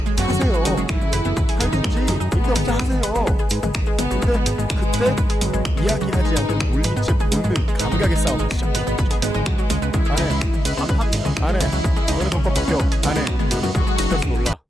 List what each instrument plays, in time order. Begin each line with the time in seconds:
Already playing: analog synth pad F#3 C#4 G#4 A4
0.06 synth arpeggio sound G#3 G#4, cabasa
0.18 analog synth bass F#1, analog polysynth F#3 F#4, synth arpeggio sound B3 B4, violin section F#4, open hi-hat, cabasa
0.30 analog synth bass F#1, synth arpeggio sound F#3 F#4, mid tom, cabasa
0.41 analog synth bass F#1, synth arpeggio sound G#3 G#4, kick, cabasa
0.54 synth arpeggio sound G#3 G#4, cabasa
0.65 analog synth bass F#1, synth arpeggio sound D#4 D#5, open hi-hat, mid tom, cabasa
0.77 analog synth bass F#1, synth arpeggio sound G#3 G#4, cabasa
0.89 analog synth bass F#1, synth arpeggio sound D#3 D#4, analog polysynth E3 E4, violin section E4, finger snap, kick, cabasa
1.01 mid tom, cabasa
1.13 analog synth bass F#1, synth arpeggio sound B4 B5, open hi-hat, cabasa
1.25 analog synth bass F#1, synth arpeggio sound B3 B4, cabasa
1.37 analog synth bass G#1, synth arpeggio sound B4 B5, kick, mid tom, cabasa
1.49 synth arpeggio sound G#4 G#5, open hi-hat, cabasa
1.60 analog synth bass E1, analog polysynth D#3 D#4, violin section D#4, synth arpeggio sound G#4 G#5, open hi-hat, cabasa
1.73 analog synth bass G#1, synth arpeggio sound D#4 D#5, mid tom, cabasa
1.84 analog synth bass F#2, synth arpeggio sound G#3 G#4, finger snap, kick, cabasa
1.96 synth arpeggio sound B3 B4, cabasa
2.08 analog synth bass F#2, synth arpeggio sound D#3 D#4, open hi-hat, mid tom, cabasa
2.20 analog synth bass F#2, synth arpeggio sound D#4 D#5, cabasa
2.32 analog synth bass G#1, analog polysynth B2 B3, synth arpeggio sound G#3 G#4, analog synth pad G#3 B4 D#5, violin section B3, kick, cabasa
2.44 synth arpeggio sound G#3 G#4, cabasa
2.55 analog synth bass G#1, synth arpeggio sound D#4 D#5, open hi-hat, mid tom, cabasa
2.68 analog synth bass G#1, synth arpeggio sound G#3 G#4, cabasa
2.79 analog synth bass G#2, synth arpeggio sound D#3 D#4, finger snap, kick, cabasa
2.92 mid tom, cabasa
3.03 analog synth bass G#1, synth arpeggio sound B4 B5, open hi-hat, cabasa
3.15 analog synth bass G#1, synth arpeggio sound B3 B4, cabasa
3.27 analog synth bass G#1, synth arpeggio sound B4 B5, kick, mid tom, cabasa
3.39 synth arpeggio sound G#4 G#5, cabasa
3.50 analog synth bass G#2, open hi-hat, cabasa
3.63 analog synth bass G#1, synth arpeggio sound G#3 G#4, mid tom, cabasa
3.74 analog synth bass G#1, synth arpeggio sound D#4 D#5, finger snap, kick, cabasa
3.86 synth arpeggio sound G#3 G#4, cabasa
3.98 analog synth bass G#1, analog polysynth B2 B3, synth arpeggio sound B3 B4, violin section B3, open hi-hat, mid tom, cabasa
4.11 analog synth bass G#1, synth arpeggio sound F#3 F#4, cabasa
4.22 analog synth bass G#1, synth arpeggio sound G#3 G#4, kick, cabasa
4.34 synth arpeggio sound G#3 G#4, mid tom, cabasa
4.46 analog synth bass G#1, synth arpeggio sound D#4 D#5, open hi-hat, cabasa
4.58 analog synth bass G#1, synth arpeggio sound G#3 G#4, cabasa
4.70 analog synth bass G#1, analog polysynth G#2 G#3, synth arpeggio sound D#3 D#4, violin section G#3, finger snap, kick, mid tom, cabasa
4.82 cabasa
4.93 analog synth bass G#1, synth arpeggio sound B4 B5, open hi-hat, cabasa
5.06 analog synth bass G#1, synth arpeggio sound B3 B4, mid tom, cabasa
5.17 analog synth bass G#1, synth arpeggio sound B4 B5, kick, cabasa
5.29 synth arpeggio sound G#4 G#5, open hi-hat, cabasa
5.41 analog synth bass G#1, analog polysynth F#2 F#3, open hi-hat, mid tom, cabasa
5.53 analog synth bass G#1, synth arpeggio sound G#3 G#4, cabasa
5.65 analog synth bass C#2, synth arpeggio sound D#4 D#5, finger snap, kick, cabasa
5.77 synth arpeggio sound G#3 G#4, mid tom, cabasa
5.89 analog synth bass C#2, synth arpeggio sound B3 B4, open hi-hat, cabasa
6.01 analog synth bass C#2, synth arpeggio sound F#3 F#4, cabasa
6.13 analog synth bass G#1, analog polysynth D#3 D#4, synth arpeggio sound G#3 G#4, violin section D#4, kick, mid tom, cabasa
6.25 synth arpeggio sound G#3 G#4, cabasa
6.36 analog synth bass G#1, synth arpeggio sound D#4 D#5, open hi-hat, cabasa
6.49 analog synth bass G#1, synth arpeggio sound G#3 G#4, mid tom, cabasa
6.60 analog synth bass G#2, synth arpeggio sound D#3 D#4, finger snap, kick, cabasa
6.73 cabasa
6.84 analog synth bass G#1, synth arpeggio sound B4 B5, open hi-hat, mid tom, cabasa
6.96 analog synth bass G#1, synth arpeggio sound B3 B4, cabasa
7.08 analog synth bass G#1, synth arpeggio sound B4 B5, kick, cabasa
7.20 synth arpeggio sound G#4 G#5, mid tom, cabasa
7.32 analog synth bass G#2, open hi-hat, cabasa
7.44 analog synth bass G#1, synth arpeggio sound G#3 G#4, cabasa
7.56 analog synth bass G#1, synth arpeggio sound D#4 D#5, finger snap, kick, mid tom, cabasa
7.68 synth arpeggio sound G#3 G#4, cabasa
7.79 analog synth bass G#1, analog polysynth D#3 D#4, synth arpeggio sound B3 B4, violin section D#4, open hi-hat, cabasa
7.92 analog synth bass G#1, synth arpeggio sound F#3 F#4, mid tom, cabasa
8.03 analog synth bass G#1, synth arpeggio sound G#3 G#4, kick, cabasa
8.15 synth arpeggio sound G#3 G#4, cabasa
8.27 analog synth bass G#1, synth arpeggio sound D#4 D#5, open hi-hat, mid tom, cabasa
8.39 analog synth bass G#1, synth arpeggio sound G#3 G#4, cabasa
8.51 analog synth bass G#1, analog polysynth B2 B3, synth arpeggio sound D#3 D#4, violin section B3, finger snap, kick, cabasa
8.63 mid tom, cabasa
8.75 analog synth bass G#1, synth arpeggio sound B4 B5, open hi-hat, cabasa
8.87 analog synth bass G#1, synth arpeggio sound B3 B4, cabasa
8.98 analog synth bass G#1, synth arpeggio sound B4 B5, kick, mid tom, cabasa
9.11 synth arpeggio sound G#4 G#5, open hi-hat, cabasa
9.22 analog synth bass G#1, analog polysynth G#2 G#3, violin section G#3, synth arpeggio sound B3 B4, open hi-hat, cabasa
9.34 analog synth bass G#1, synth arpeggio sound D#4 D#5, mid tom, cabasa
9.46 analog synth bass C#2, synth arpeggio sound F#3 F#4, finger snap, kick, cabasa
9.58 synth arpeggio sound F#3 F#4, cabasa
9.70 analog synth bass C#2, synth arpeggio sound G#3 G#4, open hi-hat, mid tom, cabasa
9.82 analog synth bass C#2, synth arpeggio sound B3 B4, cabasa
9.94 analog synth bass C#2, analog synth pad C#3 E4, analog polysynth E3 E4, synth arpeggio sound G#3 G#4, violin section E4, kick, cabasa
10.05 synth arpeggio sound G#3 G#4, cabasa
10.17 analog synth bass C#2, synth arpeggio sound D#4 D#5, open hi-hat, mid tom, ride, cabasa
10.30 analog synth bass C#2, synth arpeggio sound G#3 G#4, cabasa
10.41 analog synth bass G#1, synth arpeggio sound D#3 D#4, finger snap, kick, cabasa
10.54 mid tom, cabasa
10.65 analog synth bass C#2, synth arpeggio sound B4 B5, open hi-hat, ride, cabasa
10.77 analog synth bass C#2, synth arpeggio sound B3 B4, cabasa
10.89 analog synth bass C#2, synth arpeggio sound B4 B5, kick, mid tom, cabasa
11.01 synth arpeggio sound G#4 G#5, cabasa
11.12 analog synth bass G#1, open hi-hat, ride, cabasa
11.25 analog synth bass C#2, synth arpeggio sound G#3 G#4, mid tom, cabasa
11.37 analog synth bass C#2, synth arpeggio sound D#4 D#5, finger snap, kick, cabasa
11.49 synth arpeggio sound G#3 G#4, cabasa
11.60 analog synth bass C#2, analog polysynth E3 E4, synth arpeggio sound B3 B4, violin section E4, open hi-hat, mid tom, ride, cabasa
11.72 analog synth bass C#2, synth arpeggio sound F#3 F#4, cabasa
11.84 analog synth bass C#2, synth arpeggio sound G#3 G#4, kick, cabasa
11.96 synth arpeggio sound G#3 G#4, mid tom, cabasa
12.08 analog synth bass C#2, synth arpeggio sound D#4 D#5, open hi-hat, ride, cabasa
12.20 analog synth bass C#2, synth arpeggio sound G#3 G#4, cabasa
12.32 analog synth bass C#2, analog polysynth C#3 C#4, synth arpeggio sound D#3 D#4, violin section C#4, finger snap, kick, mid tom, cabasa
12.44 cabasa
12.56 analog synth bass C#2, synth arpeggio sound B4 B5, open hi-hat, ride, cabasa
12.68 analog synth bass C#2, synth arpeggio sound B3 B4, mid tom, cabasa
12.79 analog synth bass C#2, synth arpeggio sound B4 B5, kick, cabasa
12.92 synth arpeggio sound G#4 G#5, open hi-hat, cabasa
13.03 analog synth bass C#2, analog polysynth B2 B3, violin section B3, open hi-hat, mid tom, ride, cabasa
13.15 analog synth bass C#2, synth arpeggio sound G#3 G#4, cabasa
13.27 analog synth bass F#2, synth arpeggio sound D#4 D#5, finger snap, kick, cabasa
13.39 synth arpeggio sound G#3 G#4, mid tom, cabasa
13.51 analog synth bass F#2, synth arpeggio sound B3 B4, open hi-hat, ride, cabasa
13.63 analog synth bass F#2, synth arpeggio sound F#3 F#4, cabasa
13.75 analog synth bass F#1, analog polysynth F#3 F#4, analog synth pad F#3 C#4 G#4 A4, synth arpeggio sound G#3 G#4, violin section F#4, kick, mid tom, cabasa
13.87 synth arpeggio sound G#3 G#4, cabasa
13.98 analog synth bass F#1, synth arpeggio sound D#4 D#5, open hi-hat, ride, cabasa
14.11 analog synth bass F#1, synth arpeggio sound G#3 G#4, mid tom, cabasa
14.22 analog synth bass F#2, synth arpeggio sound D#3 D#4, finger snap, kick, cabasa
14.35 cabasa
14.46 analog synth bass F#1, synth arpeggio sound B4 B5, open hi-hat, mid tom, ride, cabasa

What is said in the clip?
파세요. 음. 팔든지 임대업자 하세요. 근데 그때 이야기하지 않는 물밑의 본능, 감각의 싸움이 시작되는 거죠. 안 해. 안 팝니다. 안 해. 네. 너네 정권 바뀌어. 안 해. 음. 그렇죠. 집값은 올라.